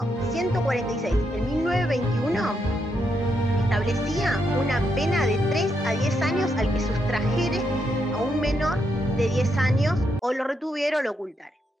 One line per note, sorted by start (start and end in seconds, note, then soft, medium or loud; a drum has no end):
0.00 2.95 G#3 loud
0.00 1.09 A#3 loud
0.00 2.95 D#4 medium
0.00 2.95 G#4 medium
0.00 1.10 A#4 loud
0.00 2.95 C5 medium
0.18 0.27 G#1 loud
0.18 0.26 G#2 medium
0.18 0.47 G#4 medium
0.18 0.47 C5 medium
0.49 0.58 G#1 medium
0.49 0.58 G#2 medium
0.49 0.57 G#4 medium
0.49 0.57 C5 medium
0.49 taiko mid medium
0.80 0.88 G#1 medium
0.80 0.88 G#2 medium
0.80 0.92 D#3 medium
0.80 0.92 C4 medium
0.80 0.88 G#4 medium
0.80 0.88 C5 medium
1.10 1.18 G#1 loud
1.10 1.19 G#2 loud
1.10 2.00 C4 loud
1.10 1.39 G#4 loud
1.10 2.01 C5 loud
1.10 1.39 C5 medium
1.10 2.01 C5 loud
1.10 taiko loud
1.43 taiko mid medium
1.72 1.80 G#1 medium
1.72 1.80 G#2 medium
1.72 1.84 D#3 medium
1.72 1.83 C4 medium
1.72 1.80 G#4 medium
1.72 1.80 C5 medium
1.72 taiko mid medium
2.02 2.11 G#1 loud
2.02 2.10 G#2 loud
2.02 2.92 G#3 loud
2.02 2.94 G#4 loud
2.02 2.31 G#4 loud
2.02 2.95 G#4 loud
2.02 2.31 C5 loud
2.02 taiko mid medium
2.33 2.42 G#1 medium
2.33 2.41 G#2 medium
2.33 2.42 G#4 medium
2.33 2.42 C5 medium
2.33 taiko high loud
2.64 2.72 G#1 medium
2.64 2.72 G#2 medium
2.64 2.75 D#3 loud
2.64 2.75 C4 loud
2.64 2.72 G#4 medium
2.64 2.72 C5 medium
2.64 taiko low loud
2.93 6.58 G1 loud
2.93 6.58 G2 loud
2.93 3.86 A#3 loud
2.93 6.62 A#3 loud
2.93 6.62 D4 loud
2.93 6.62 G4 loud
2.93 3.23 G4 medium
2.93 3.86 A#4 loud
2.93 3.23 D5 medium
2.93 6.62 D5 loud
2.93 taiko medium
3.25 3.56 A#4 medium
3.25 3.56 G5 medium
3.25 taiko mid medium
3.55 3.67 D3 medium
3.55 3.67 D4 medium
3.55 3.86 G4 medium
3.55 3.86 D5 medium
3.55 taiko mid medium
3.86 4.17 D4 loud
3.86 4.17 A#4 medium
3.86 4.17 D5 loud
3.86 4.17 G5 medium
4.16 4.78 F4 loud
4.16 4.45 G4 medium
4.16 4.45 D5 medium
4.16 4.76 F5 loud
4.16 4.78 F5 loud
4.16 taiko mid medium
4.47 4.58 D3 loud
4.47 4.58 D4 loud
4.47 4.78 A#4 medium
4.47 4.78 G5 medium
4.47 taiko rim soft
4.77 5.70 G4 loud
4.77 5.09 G4 medium
4.77 5.09 D5 medium
4.77 5.69 G5 loud
4.77 5.68 G5 loud
4.77 taiko loud
5.08 5.39 A#4 medium
5.08 5.39 G5 medium
5.08 taiko mid medium
5.39 5.51 D3 medium
5.39 5.50 D4 medium
5.39 5.68 G4 loud
5.39 5.68 D5 medium
5.39 taiko mid medium
5.69 6.01 D4 loud
5.69 6.00 A#4 medium
5.69 6.00 D5 loud
5.69 6.00 G5 medium
5.69 taiko rim soft
5.99 6.61 C4 loud
5.99 6.31 G4 medium
5.99 6.61 C5 loud
5.99 6.60 C5 loud
5.99 6.31 D5 medium
5.99 taiko mid medium
6.31 6.43 D3 loud
6.31 6.43 D4 loud
6.31 6.62 A#4 medium
6.31 6.62 G5 medium
6.31 taiko rim soft
6.61 8.42 G#1 loud
6.61 8.42 G#2 loud
6.61 7.23 G#3 loud
6.61 8.46 C4 loud
6.61 8.46 D#4 loud
6.61 7.22 G#4 loud
6.61 8.46 G#4 loud
6.61 6.90 C5 medium
6.61 8.46 C5 loud
6.61 6.90 D#5 medium
6.61 taiko loud
6.92 7.22 C5 medium
6.92 7.22 D#5 medium
6.92 taiko mid medium
7.22 7.35 D#3 medium
7.22 7.54 A#3 loud
7.22 7.34 C4 medium
7.22 7.53 A#4 loud
7.22 7.52 C5 medium
7.22 7.52 D#5 medium
7.22 taiko mid medium
7.53 8.15 C4 loud
7.53 8.15 C5 loud
7.53 7.83 C5 medium
7.53 8.13 C5 loud
7.53 7.83 D#5 medium
7.84 8.13 C5 medium
7.84 8.13 D#5 medium
7.84 taiko mid medium
8.14 8.26 D#3 medium
8.14 8.26 C4 loud
8.14 8.45 D#4 loud
8.14 8.46 C5 medium
8.14 8.45 D#5 medium
8.14 8.46 D#5 medium
8.14 8.46 D#5 loud
8.45 10.10 G1 loud
8.45 8.51 G2 soft
8.45 10.09 G2 medium
8.45 9.37 G3 loud
8.45 10.19 A#3 loud
8.45 10.19 D4 loud
8.45 9.37 G4 medium
8.45 8.74 G4 medium
8.45 10.19 A#4 medium
8.45 10.19 D5 loud
8.45 8.74 D5 medium
8.45 taiko loud
8.53 8.59 G2 soft
8.60 8.66 G2 medium
8.67 8.74 G2 soft
8.75 8.81 G2 soft
8.75 9.07 A#4 medium
8.75 9.07 G5 medium
8.75 taiko mid medium
8.82 8.89 G2 medium
8.90 8.96 G2 medium
8.97 9.04 G2 medium
9.05 9.11 G2 medium
9.05 9.18 D3 medium
9.05 9.18 A#3 medium
9.05 9.37 G4 medium
9.05 9.37 D5 medium
9.05 taiko mid medium
9.13 9.18 G2 medium
9.19 9.26 G2 medium
9.27 9.33 G2 medium
9.35 9.40 G2 medium
9.35 9.68 A#4 medium
9.35 9.68 G5 medium
9.35 taiko high medium
9.41 9.47 G2 medium
9.48 9.55 G2 medium
9.57 9.63 G2 medium
9.64 9.70 G2 loud
9.64 9.96 G4 medium
9.64 9.96 D5 medium
9.64 taiko mid loud
9.71 9.77 G2 medium
9.78 9.85 G2 medium
9.87 9.93 G2 loud
9.94 10.00 G2 loud
9.94 10.19 A#4 medium
9.94 10.19 G5 medium
9.94 taiko low loud
10.00 10.08 G2 loud
10.00 10.10 D3 medium
10.00 10.10 A#3 medium
10.09 10.16 G2 loud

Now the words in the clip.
146, en 1921, establecía una pena de 3 a 10 años al que sustrajere a un menor de 10 años o lo retuviera o lo ocultara.